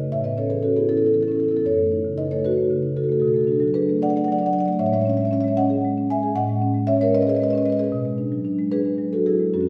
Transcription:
marimba
Already playing: B4 D#5
0.00 A3
0.12 A2 C#5 E5
0.24 B3 B4 D#5
0.37 C#4 A4 C#5
0.50 E3 G#4 B4
0.63 C#4 F#4 A4
0.76 B3 E4 G#4
0.89 C#4 E4 A4
0.97 E4 A4
1.02 B3 E4
1.06 A4
1.13 E3 E4 A4
1.21 E4 A4
1.28 C#4 E4
1.32 A4
1.36 E4 A4
1.40 E3 E4
1.48 E4 A4
1.52 B3
1.57 E4 A4
1.65 F#2 A4 C#5
1.78 A3
1.92 D#4
2.05 C#3
2.18 D#4 B4 D#5
2.31 A3 A4 C#5
2.45 D#4 F#4 B4
2.58 A3
2.70 C#3
2.83 D#4
2.97 C#3 F#4 A4
3.04 F#4 A4
3.09 A3 F#4 A4
3.20 B2 F#4 A4
3.27 F#4 A4
3.33 A3 F#4 A4
3.41 F#4 A4
3.47 D4 F#4
3.52 F#4 A4
3.60 F#3 F#4 A4
3.68 A4
3.74 D4 G#4 B4
3.89 A3
4.02 D4 D5 F#5
4.09 D5 F#5
4.16 A3 D5 F#5
4.24 F#3 D5 F#5
4.32 D5 F#5
4.38 D4 D5 F#5
4.46 D5 F#5
4.53 F#3 D5 F#5
4.59 D5 F#5
4.65 A3 D5 F#5
4.73 D5
4.79 A2 C#5 E5
4.86 C#5 E5
4.93 G#3 C#5 E5
5.00 C#5 E5
5.05 C#4 C#5
5.10 E5
5.14 G#3 C#5 E5
5.20 C#5
5.25 C#5 E5
5.31 C#4 C#5 E5
5.40 G#3 C#5 E5
5.48 C#5 E5
5.57 C#4 D#5 F#5
5.70 G#4
5.85 G#3
5.97 C#4
6.10 G#3 E5 G#5
6.23 G#4
6.36 A2 D#5 F#5
6.49 G#3
6.62 C#4
6.74 G#3
6.87 C#4 C#5 E5
7.01 G#3 A#4 C#5
7.15 C#4 B4 D#5
7.21 B4 D#5
7.27 G#4 B4 D#5
7.35 B4 D#5
7.40 G#3 B4 D#5
7.48 B4 D#5
7.53 C#4 B4
7.58 D#5
7.62 G#3 B4 D#5
7.70 B4 D#5
7.77 G#4 B4 D#5
7.84 B4
7.92 B2
8.05 G#3
8.18 D4
8.32 F#3
8.45 D4
8.58 G#3
8.71 D4 G#4 B4
8.85 G#3
8.98 F#3
9.13 D4 F#4 A4
9.26 F#3 E4 G#4
9.40 G#3
9.54 F#2 C#4 F#4
9.61 C#4 F#4

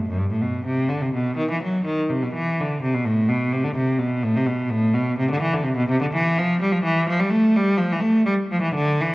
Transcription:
cello
0.09 F#2
0.19 G2
0.31 A2
0.42 B2
0.65 C3
0.89 D3
1.02 C3
1.14 B2
1.37 D#3
1.51 E3
1.63 F#3
1.86 D#3
2.10 C3
2.23 B2
2.34 E3
2.61 D3
2.82 C3
2.94 B2
3.05 A2
3.29 B2
3.53 C3
3.64 D3
3.76 C3
3.98 B2
4.23 A2
4.36 C3
4.46 B2
4.70 A2
4.94 B2
5.19 C3
5.31 D3
5.42 E3
5.54 D3
5.64 C3
5.77 B2
5.89 C3
6.01 D3
6.13 E3
6.39 F3
6.61 G3
6.72 F3
6.84 E3
7.09 F3
7.20 G3
7.30 A3
7.56 G3
7.77 F3
7.92 E3
8.01 A3
8.26 G3
8.52 F3
8.63 E3
8.75 D3
9.01 E3

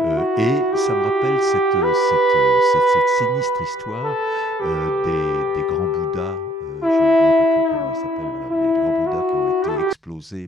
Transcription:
flugelhorn
Already playing: E4
0.17 F#4
0.73 G4
1.84 B4
4.05 A4
4.60 G4
6.82 E4
8.51 E4
9.06 F#4
9.63 G4
9.68 A4
9.77 G4

